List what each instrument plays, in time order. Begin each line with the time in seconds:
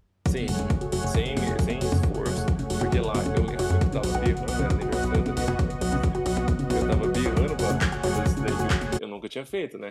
0.26 synth arpeggio sound F#3, analog synth pad A3 G#4 C#5 F#5, kick, closed hi-hat
0.37 closed hi-hat
0.48 analog synth bass F#1, synth arpeggio sound F#3, analog synth pad A3 G#4 C#5 F#5, open hi-hat
0.59 analog synth bass F#1, synth arpeggio sound C#3, closed hi-hat
0.70 synth arpeggio sound F#3, analog synth pad A3 G#4 C#5 F#5, kick, closed hi-hat
0.81 synth arpeggio sound F#4, closed hi-hat
0.92 analog synth bass F#1, synth arpeggio sound F#3, analog synth pad A3 G#4 C#5 F#5, open hi-hat
1.03 analog synth bass F#1, closed hi-hat
1.14 synth arpeggio sound F#3, analog synth pad A3 G#4 C#5 F#5, kick, closed hi-hat
1.26 synth arpeggio sound C#3, analog synth pad A3 G#4 C#5 F#5, closed hi-hat
1.37 analog synth bass F#1, synth arpeggio sound F#3, open hi-hat, percussion blips
1.48 analog synth bass F#1, analog synth pad A3 G#4 C#5 F#5, synth arpeggio sound F#4, closed hi-hat
1.59 synth arpeggio sound F#3, kick, closed hi-hat
1.70 analog synth pad A3 G#4 C#5 F#5, closed hi-hat, percussion blips
1.81 analog synth bass F#1, synth arpeggio sound F#3, open hi-hat
1.92 analog synth bass F#2, synth arpeggio sound C#3, analog synth pad A3 G#4 C#5 F#5, closed hi-hat, percussion blips
2.03 synth arpeggio sound F#3, analog synth pad A3 G#4 C#5 F#5, kick, closed hi-hat
2.15 synth arpeggio sound F#4, closed hi-hat
2.25 analog synth bass F#1, synth arpeggio sound F#3, analog synth pad A3 G#4 C#5 F#5, open hi-hat
2.37 analog synth bass F#1, closed hi-hat
2.48 synth arpeggio sound F#3, analog synth pad A3 G#4 C#5 F#5, kick, closed hi-hat
2.59 synth arpeggio sound C#3, closed hi-hat
2.70 analog synth bass F#1, synth arpeggio sound F#3, analog synth pad A3 G#4 C#5 F#5, open hi-hat
2.81 analog synth bass F#1, synth arpeggio sound F#4, closed hi-hat, percussion blips
2.92 synth arpeggio sound F#3, analog synth pad A3 G#4 C#5 F#5, kick, closed hi-hat
3.03 analog synth pad A3 G#4 C#5 F#5, closed hi-hat
3.15 analog synth bass F#1, synth arpeggio sound F#3, open hi-hat, percussion blips
3.25 analog synth bass F#1, synth arpeggio sound C#3, analog synth pad A3 G#4 C#5 F#5, closed hi-hat
3.37 synth arpeggio sound F#3, kick, closed hi-hat
3.48 analog synth pad A3 G#4 C#5 F#5, synth arpeggio sound F#4, closed hi-hat
3.59 analog synth bass F#1, synth arpeggio sound F#3, open hi-hat
3.70 analog synth bass F#2, analog synth pad A3 G#4 C#5 F#5, closed hi-hat
3.81 synth arpeggio sound F#3, analog synth pad B3 F#4 D#5 F#5, kick, closed hi-hat
3.92 synth arpeggio sound C#3, closed hi-hat
4.03 analog synth bass B1, synth arpeggio sound F#3, analog synth pad B3 F#4 D#5 F#5, open hi-hat
4.15 analog synth bass B1, synth arpeggio sound F#4, closed hi-hat
4.26 synth arpeggio sound F#3, analog synth pad B3 F#4 D#5 F#5, kick, closed hi-hat
4.37 closed hi-hat
4.48 analog synth bass B1, synth arpeggio sound F#3, analog synth pad B3 F#4 D#5 F#5, open hi-hat
4.59 analog synth bass B1, synth arpeggio sound C#3, closed hi-hat
4.70 synth arpeggio sound F#3, analog synth pad B3 F#4 D#5 F#5, kick, closed hi-hat
4.81 analog synth pad B3 F#4 D#5 F#5, synth arpeggio sound F#4, closed hi-hat
4.92 analog synth bass B1, synth arpeggio sound F#3, open hi-hat, percussion blips
5.03 analog synth bass B1, analog synth pad B3 F#4 D#5 F#5, closed hi-hat
5.15 synth arpeggio sound F#3, kick, closed hi-hat
5.26 synth arpeggio sound C#3, analog synth pad B3 F#4 D#5 F#5, closed hi-hat, percussion blips
5.37 analog synth bass B1, synth arpeggio sound F#3, open hi-hat
5.48 analog synth bass F#1, analog synth pad B3 F#4 D#5 F#5, synth arpeggio sound F#4, closed hi-hat, percussion blips
5.59 synth arpeggio sound F#3, analog synth pad B3 F#4 D#5 F#5, kick, closed hi-hat
5.70 closed hi-hat
5.81 analog synth bass B1, synth arpeggio sound F#3, analog synth pad B3 F#4 D#5 F#5, open hi-hat
5.92 analog synth bass B1, synth arpeggio sound C#3, closed hi-hat
6.03 synth arpeggio sound F#3, analog synth pad B3 F#4 D#5 F#5, kick, closed hi-hat
6.15 synth arpeggio sound F#4, closed hi-hat
6.25 analog synth bass B1, synth arpeggio sound F#3, analog synth pad B3 F#4 D#5 F#5, open hi-hat
6.37 analog synth bass B1, closed hi-hat, percussion blips
6.48 synth arpeggio sound F#3, analog synth pad B3 F#4 D#5 F#5, kick, closed hi-hat
6.59 synth arpeggio sound C#3, analog synth pad B3 F#4 D#5 F#5, closed hi-hat
6.70 analog synth bass B1, synth arpeggio sound F#3, open hi-hat, percussion blips
6.81 analog synth bass B1, synth arpeggio sound F#3, analog synth pad B3 F#4 D#5 F#5, closed hi-hat
6.92 synth arpeggio sound F#3, kick, closed hi-hat
7.03 synth arpeggio sound F#3, analog synth pad B3 F#4 D#5 F#5, closed hi-hat
7.14 analog synth bass F#1, synth arpeggio sound F#3, open hi-hat
7.26 analog synth bass B1, synth arpeggio sound F3, analog synth pad B3 F#4 D#5 F#5, closed hi-hat
7.37 synth arpeggio sound F#3, analog synth pad A3 G#4 C#5 F#5, kick, closed hi-hat, shaker
7.48 closed hi-hat, shaker
7.59 analog synth bass F#1, synth arpeggio sound F#3, analog synth pad A3 G#4 C#5 F#5, open hi-hat
7.70 analog synth bass F#1, synth arpeggio sound C#3, closed hi-hat, shaker
7.81 synth arpeggio sound F#3, analog synth pad A3 G#4 C#5 F#5, kick, clap, closed hi-hat, shaker
7.92 synth arpeggio sound F#4, closed hi-hat, shaker
8.03 analog synth bass F#1, synth arpeggio sound F#3, analog synth pad A3 G#4 C#5 F#5, open hi-hat
8.15 analog synth bass F#1, closed hi-hat, shaker
8.26 synth arpeggio sound F#3, analog synth pad A3 G#4 C#5 F#5, kick, closed hi-hat, shaker
8.37 synth arpeggio sound C#3, analog synth pad A3 G#4 C#5 F#5, closed hi-hat, shaker
8.48 analog synth bass F#1, synth arpeggio sound F#3, open hi-hat, percussion blips
8.59 analog synth bass F#1, analog synth pad A3 G#4 C#5 F#5, synth arpeggio sound F#4, closed hi-hat, shaker
8.70 synth arpeggio sound F#3, kick, clap, closed hi-hat, shaker
8.81 analog synth pad A3 G#4 C#5 F#5, closed hi-hat, percussion blips, shaker
8.92 analog synth bass F#1, synth arpeggio sound F#3, open hi-hat